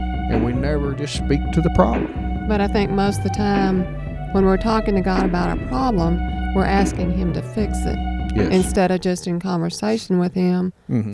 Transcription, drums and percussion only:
0.34 snare loud
0.34 clap medium
1.95 snare loud
1.95 clap medium
3.56 snare loud
3.56 clap medium
5.17 snare loud
5.17 clap medium
5.48 snare medium
5.98 closed hi-hat medium
6.18 closed hi-hat medium
6.38 closed hi-hat medium
6.59 closed hi-hat medium
6.78 snare loud
6.78 clap medium
6.78 closed hi-hat medium
6.99 closed hi-hat medium
7.19 closed hi-hat medium
7.39 closed hi-hat medium
7.59 closed hi-hat medium
7.79 open hi-hat medium
7.99 closed hi-hat medium
8.09 closed hi-hat medium
8.20 closed hi-hat medium
8.39 snare loud
8.39 clap medium
8.39 closed hi-hat medium
8.60 closed hi-hat medium

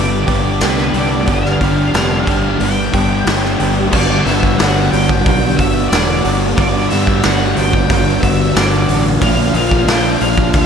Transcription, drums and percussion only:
0.28 kick medium
0.28 open hi-hat medium
0.61 snare loud
0.61 open hi-hat medium
0.78 snare soft
0.94 open hi-hat medium
1.28 kick loud
1.28 open hi-hat medium
1.45 snare soft
1.61 kick medium
1.61 open hi-hat medium
1.94 snare loud
1.94 open hi-hat medium
2.27 kick medium
2.27 open hi-hat medium
2.61 open hi-hat medium
2.94 kick medium
2.94 open hi-hat medium
3.27 snare loud
3.27 open hi-hat medium
3.45 snare soft
3.60 open hi-hat medium
3.93 kick loud
3.93 crash loud
4.27 snare soft
4.27 open hi-hat medium
4.43 kick medium
4.59 snare loud
4.59 open hi-hat medium
4.93 open hi-hat medium
5.09 kick medium
5.26 kick loud
5.26 open hi-hat medium
5.59 kick medium
5.59 open hi-hat medium
5.92 snare loud
5.92 open hi-hat medium
6.25 open hi-hat medium
6.58 kick loud
6.58 open hi-hat medium
6.90 snare soft
6.90 open hi-hat medium
7.07 kick medium
7.23 snare loud
7.23 open hi-hat medium
7.57 open hi-hat medium
7.73 kick medium
7.90 kick loud
7.90 open hi-hat medium
8.23 kick medium
8.23 open hi-hat medium
8.56 snare loud
8.56 open hi-hat loud
8.89 open hi-hat medium
9.22 kick loud
9.22 open hi-hat medium
9.55 open hi-hat medium
9.71 kick medium
9.88 snare loud
9.88 open hi-hat medium
10.21 open hi-hat medium
10.38 kick medium
10.53 kick loud
10.53 open hi-hat medium

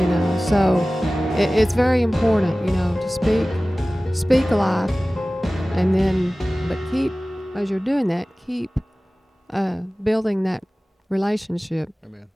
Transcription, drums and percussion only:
0.20 open hi-hat medium
0.47 kick loud
0.47 closed hi-hat medium
0.75 open hi-hat medium
1.02 kick medium
1.02 snare medium
1.02 closed hi-hat medium
1.30 open hi-hat medium
1.58 kick medium
1.58 closed hi-hat medium
2.13 kick medium
2.13 snare medium
2.13 closed hi-hat medium
2.67 kick loud
2.67 closed hi-hat medium
3.22 kick loud
3.22 snare medium
3.22 closed hi-hat medium
3.78 kick medium
3.78 closed hi-hat medium
4.33 kick medium
4.33 snare medium
4.33 closed hi-hat medium
4.88 kick loud
4.88 closed hi-hat medium
5.43 kick loud
5.43 snare loud
5.43 closed hi-hat medium
5.99 kick medium
5.99 ride medium
6.40 kick medium
6.40 ride medium

